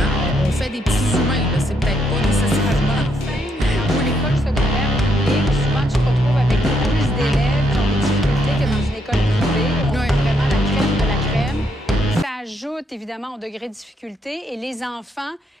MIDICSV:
0, 0, Header, 1, 4, 480
1, 0, Start_track
1, 0, Key_signature, 4, "minor"
1, 0, Tempo, 688073
1, 1270, Time_signature, 4, 2, 24, 8
1, 8527, End_track
2, 0, Start_track
2, 0, Title_t, "Distorted electric guitar"
2, 0, Program_c, 0, 30
2, 0, Note_on_c, 0, 37, 101
2, 213, Note_off_c, 0, 37, 0
2, 221, Note_on_c, 0, 37, 72
2, 401, Note_off_c, 0, 37, 0
2, 603, Note_on_c, 0, 44, 96
2, 784, Note_off_c, 0, 44, 0
2, 787, Note_on_c, 0, 40, 116
2, 1072, Note_off_c, 0, 40, 0
2, 1083, Note_on_c, 0, 37, 83
2, 1233, Note_off_c, 0, 37, 0
2, 1271, Note_on_c, 0, 37, 106
2, 1553, Note_off_c, 0, 37, 0
2, 1561, Note_on_c, 0, 43, 106
2, 1886, Note_off_c, 0, 43, 0
2, 1894, Note_on_c, 0, 37, 92
2, 2124, Note_off_c, 0, 37, 0
2, 2133, Note_on_c, 0, 37, 74
2, 2315, Note_off_c, 0, 37, 0
2, 2527, Note_on_c, 0, 44, 96
2, 2705, Note_off_c, 0, 44, 0
2, 2708, Note_on_c, 0, 40, 106
2, 2991, Note_off_c, 0, 40, 0
2, 2999, Note_on_c, 0, 37, 77
2, 3150, Note_off_c, 0, 37, 0
2, 3183, Note_on_c, 0, 37, 108
2, 3469, Note_off_c, 0, 37, 0
2, 3484, Note_on_c, 0, 43, 104
2, 3808, Note_off_c, 0, 43, 0
2, 3819, Note_on_c, 0, 37, 93
2, 4049, Note_off_c, 0, 37, 0
2, 4058, Note_on_c, 0, 37, 75
2, 4146, Note_off_c, 0, 37, 0
2, 4149, Note_on_c, 0, 47, 104
2, 4529, Note_off_c, 0, 47, 0
2, 4545, Note_on_c, 0, 44, 102
2, 4629, Note_off_c, 0, 44, 0
2, 4639, Note_on_c, 0, 37, 100
2, 4771, Note_off_c, 0, 37, 0
2, 4783, Note_on_c, 0, 44, 112
2, 4916, Note_off_c, 0, 44, 0
2, 4925, Note_on_c, 0, 47, 110
2, 5012, Note_off_c, 0, 47, 0
2, 5020, Note_on_c, 0, 49, 107
2, 5106, Note_off_c, 0, 49, 0
2, 5115, Note_on_c, 0, 37, 104
2, 5396, Note_off_c, 0, 37, 0
2, 5412, Note_on_c, 0, 43, 99
2, 5733, Note_off_c, 0, 43, 0
2, 5748, Note_on_c, 0, 37, 95
2, 5977, Note_off_c, 0, 37, 0
2, 5988, Note_on_c, 0, 37, 74
2, 6164, Note_off_c, 0, 37, 0
2, 6370, Note_on_c, 0, 44, 99
2, 6550, Note_off_c, 0, 44, 0
2, 6564, Note_on_c, 0, 40, 101
2, 6842, Note_off_c, 0, 40, 0
2, 6857, Note_on_c, 0, 37, 80
2, 7002, Note_off_c, 0, 37, 0
2, 7042, Note_on_c, 0, 37, 107
2, 7321, Note_off_c, 0, 37, 0
2, 7332, Note_on_c, 0, 43, 95
2, 7655, Note_off_c, 0, 43, 0
2, 7679, Note_on_c, 0, 37, 91
2, 7902, Note_off_c, 0, 37, 0
2, 7911, Note_on_c, 0, 37, 77
2, 8088, Note_off_c, 0, 37, 0
2, 8301, Note_on_c, 0, 44, 89
2, 8478, Note_off_c, 0, 44, 0
2, 8483, Note_on_c, 0, 40, 106
2, 8527, Note_off_c, 0, 40, 0
2, 8527, End_track
3, 0, Start_track
3, 0, Title_t, "Fingered electric bass"
3, 0, Program_c, 1, 33
3, 0, Note_on_c, 1, 25, 92
3, 202, Note_off_c, 1, 25, 0
3, 216, Note_on_c, 1, 25, 76
3, 440, Note_off_c, 1, 25, 0
3, 606, Note_on_c, 1, 32, 93
3, 779, Note_off_c, 1, 32, 0
3, 792, Note_on_c, 1, 28, 96
3, 1062, Note_off_c, 1, 28, 0
3, 1085, Note_on_c, 1, 25, 86
3, 1259, Note_off_c, 1, 25, 0
3, 1270, Note_on_c, 1, 25, 110
3, 1541, Note_off_c, 1, 25, 0
3, 1565, Note_on_c, 1, 31, 89
3, 1873, Note_off_c, 1, 31, 0
3, 1897, Note_on_c, 1, 25, 96
3, 2119, Note_off_c, 1, 25, 0
3, 2132, Note_on_c, 1, 25, 85
3, 2356, Note_off_c, 1, 25, 0
3, 2520, Note_on_c, 1, 32, 97
3, 2695, Note_off_c, 1, 32, 0
3, 2709, Note_on_c, 1, 28, 96
3, 2980, Note_off_c, 1, 28, 0
3, 3003, Note_on_c, 1, 25, 81
3, 3177, Note_off_c, 1, 25, 0
3, 3189, Note_on_c, 1, 25, 111
3, 3460, Note_off_c, 1, 25, 0
3, 3483, Note_on_c, 1, 31, 82
3, 3793, Note_off_c, 1, 31, 0
3, 3816, Note_on_c, 1, 25, 96
3, 4039, Note_off_c, 1, 25, 0
3, 4057, Note_on_c, 1, 25, 84
3, 4143, Note_off_c, 1, 25, 0
3, 4148, Note_on_c, 1, 35, 82
3, 4507, Note_off_c, 1, 35, 0
3, 4537, Note_on_c, 1, 32, 99
3, 4624, Note_off_c, 1, 32, 0
3, 4634, Note_on_c, 1, 25, 91
3, 4767, Note_off_c, 1, 25, 0
3, 4779, Note_on_c, 1, 32, 89
3, 4913, Note_off_c, 1, 32, 0
3, 4933, Note_on_c, 1, 35, 95
3, 5015, Note_off_c, 1, 35, 0
3, 5025, Note_on_c, 1, 37, 98
3, 5108, Note_off_c, 1, 37, 0
3, 5119, Note_on_c, 1, 25, 106
3, 5386, Note_off_c, 1, 25, 0
3, 5405, Note_on_c, 1, 31, 94
3, 5715, Note_off_c, 1, 31, 0
3, 5742, Note_on_c, 1, 25, 89
3, 5963, Note_off_c, 1, 25, 0
3, 5981, Note_on_c, 1, 25, 81
3, 6203, Note_off_c, 1, 25, 0
3, 6373, Note_on_c, 1, 32, 97
3, 6544, Note_off_c, 1, 32, 0
3, 6559, Note_on_c, 1, 28, 99
3, 6828, Note_off_c, 1, 28, 0
3, 6850, Note_on_c, 1, 25, 79
3, 7023, Note_off_c, 1, 25, 0
3, 7039, Note_on_c, 1, 25, 106
3, 7308, Note_off_c, 1, 25, 0
3, 7331, Note_on_c, 1, 31, 86
3, 7640, Note_off_c, 1, 31, 0
3, 7672, Note_on_c, 1, 25, 88
3, 7891, Note_off_c, 1, 25, 0
3, 7912, Note_on_c, 1, 25, 84
3, 8131, Note_off_c, 1, 25, 0
3, 8296, Note_on_c, 1, 32, 98
3, 8468, Note_off_c, 1, 32, 0
3, 8486, Note_on_c, 1, 28, 94
3, 8527, Note_off_c, 1, 28, 0
3, 8527, End_track
4, 0, Start_track
4, 0, Title_t, "Drums"
4, 313, Note_on_c, 9, 49, 62
4, 383, Note_off_c, 9, 49, 0
4, 603, Note_on_c, 9, 36, 112
4, 673, Note_off_c, 9, 36, 0
4, 786, Note_on_c, 9, 49, 56
4, 795, Note_on_c, 9, 38, 104
4, 856, Note_off_c, 9, 49, 0
4, 865, Note_off_c, 9, 38, 0
4, 1268, Note_on_c, 9, 49, 59
4, 1270, Note_on_c, 9, 36, 94
4, 1338, Note_off_c, 9, 49, 0
4, 1339, Note_off_c, 9, 36, 0
4, 1563, Note_on_c, 9, 36, 111
4, 1633, Note_off_c, 9, 36, 0
4, 1748, Note_on_c, 9, 49, 61
4, 1757, Note_on_c, 9, 38, 115
4, 1818, Note_off_c, 9, 49, 0
4, 1827, Note_off_c, 9, 38, 0
4, 1897, Note_on_c, 9, 36, 98
4, 1967, Note_off_c, 9, 36, 0
4, 2236, Note_on_c, 9, 49, 67
4, 2306, Note_off_c, 9, 49, 0
4, 2524, Note_on_c, 9, 36, 107
4, 2593, Note_off_c, 9, 36, 0
4, 2709, Note_on_c, 9, 49, 64
4, 2718, Note_on_c, 9, 38, 112
4, 2779, Note_off_c, 9, 49, 0
4, 2788, Note_off_c, 9, 38, 0
4, 3190, Note_on_c, 9, 36, 116
4, 3190, Note_on_c, 9, 49, 64
4, 3259, Note_off_c, 9, 36, 0
4, 3260, Note_off_c, 9, 49, 0
4, 3483, Note_on_c, 9, 36, 114
4, 3552, Note_off_c, 9, 36, 0
4, 3671, Note_on_c, 9, 49, 57
4, 3680, Note_on_c, 9, 38, 118
4, 3740, Note_off_c, 9, 49, 0
4, 3749, Note_off_c, 9, 38, 0
4, 3818, Note_on_c, 9, 36, 96
4, 3888, Note_off_c, 9, 36, 0
4, 4151, Note_on_c, 9, 36, 117
4, 4151, Note_on_c, 9, 49, 63
4, 4220, Note_off_c, 9, 36, 0
4, 4221, Note_off_c, 9, 49, 0
4, 4538, Note_on_c, 9, 36, 97
4, 4607, Note_off_c, 9, 36, 0
4, 4629, Note_on_c, 9, 49, 54
4, 4638, Note_on_c, 9, 38, 114
4, 4699, Note_off_c, 9, 49, 0
4, 4708, Note_off_c, 9, 38, 0
4, 4779, Note_on_c, 9, 36, 113
4, 4849, Note_off_c, 9, 36, 0
4, 5116, Note_on_c, 9, 36, 112
4, 5121, Note_on_c, 9, 49, 57
4, 5185, Note_off_c, 9, 36, 0
4, 5190, Note_off_c, 9, 49, 0
4, 5406, Note_on_c, 9, 36, 113
4, 5476, Note_off_c, 9, 36, 0
4, 5595, Note_on_c, 9, 49, 61
4, 5604, Note_on_c, 9, 38, 119
4, 5665, Note_off_c, 9, 49, 0
4, 5674, Note_off_c, 9, 38, 0
4, 5743, Note_on_c, 9, 36, 108
4, 5812, Note_off_c, 9, 36, 0
4, 6083, Note_on_c, 9, 49, 64
4, 6153, Note_off_c, 9, 49, 0
4, 6372, Note_on_c, 9, 36, 108
4, 6442, Note_off_c, 9, 36, 0
4, 6565, Note_on_c, 9, 49, 57
4, 6574, Note_on_c, 9, 38, 102
4, 6634, Note_off_c, 9, 49, 0
4, 6643, Note_off_c, 9, 38, 0
4, 7041, Note_on_c, 9, 36, 110
4, 7041, Note_on_c, 9, 49, 61
4, 7110, Note_off_c, 9, 49, 0
4, 7111, Note_off_c, 9, 36, 0
4, 7333, Note_on_c, 9, 36, 104
4, 7403, Note_off_c, 9, 36, 0
4, 7526, Note_on_c, 9, 49, 64
4, 7535, Note_on_c, 9, 38, 112
4, 7596, Note_off_c, 9, 49, 0
4, 7605, Note_off_c, 9, 38, 0
4, 7670, Note_on_c, 9, 36, 95
4, 7739, Note_off_c, 9, 36, 0
4, 8005, Note_on_c, 9, 49, 67
4, 8075, Note_off_c, 9, 49, 0
4, 8294, Note_on_c, 9, 36, 116
4, 8364, Note_off_c, 9, 36, 0
4, 8481, Note_on_c, 9, 49, 60
4, 8490, Note_on_c, 9, 38, 107
4, 8527, Note_off_c, 9, 38, 0
4, 8527, Note_off_c, 9, 49, 0
4, 8527, End_track
0, 0, End_of_file